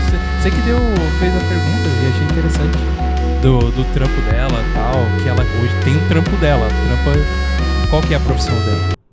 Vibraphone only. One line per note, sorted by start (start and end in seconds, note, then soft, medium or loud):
1.21 1.36 B3 medium
1.21 1.36 E4 medium
1.21 1.37 A4 medium
1.39 2.25 B3 loud
1.39 2.25 E4 medium
1.39 2.26 A4 loud
2.29 3.13 E4 medium
2.29 3.14 A4 loud
3.16 3.41 B3 medium
3.16 3.41 E4 medium
3.16 3.42 B4 medium
4.74 4.88 F#3 medium
4.74 4.89 E4 medium
4.74 4.90 G#4 medium
4.74 4.90 A4 medium
4.90 6.44 F#3 loud
4.90 6.45 E4 medium
4.95 6.46 G#4 medium
4.95 6.47 A4 loud
6.50 6.83 F#3 loud
6.50 6.83 E4 medium
6.50 6.84 G#4 medium
6.50 6.84 A4 loud
8.27 8.41 F#3 medium
8.27 8.42 E4 medium
8.27 8.43 G#4 medium
8.27 8.43 A4 medium
8.44 8.94 F#3 loud
8.44 8.94 E4 medium
8.48 8.94 G#4 medium
8.48 8.94 A4 loud